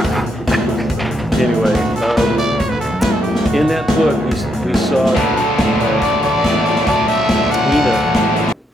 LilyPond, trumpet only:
\new Staff \with { instrumentName = "Trumpet" } { \time 4/4 \key d \major \tempo 4 = 141 fis'8 r2. r8 | fis'8 a'8 b'8 d''8 cis''16 b'16 a'8 b'16 a'16 g'8 | fis'2 r2 | b'8 a'8 a'8 b'16 cis''16 d''8 d''4. |
d''8 e''4 fis''2 r8 | }